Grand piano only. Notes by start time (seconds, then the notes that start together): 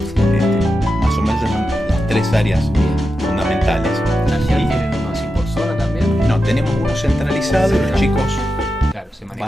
0.23 C#5
0.42 E5
0.65 G5
0.86 B5
1.06 C#6
1.30 A5
1.52 F#5
1.72 D5
1.95 C#5
2.15 A4
3.23 D4 F#4 A4 D5
3.44 F#4 C#5 D5 F#5
3.67 E4 A4 C#5 E5
3.83 D4 F#4 A4 B4 D5
4.05 B4 D5 F#5
4.10 F#4 C#5
4.25 B4
4.48 F#5
4.70 E5
5.13 E5
5.56 D5
6.20 E5
6.42 C5
6.85 D5
7.30 D5
7.50 D5
7.72 D5
7.93 G4
8.16 A4
8.59 A4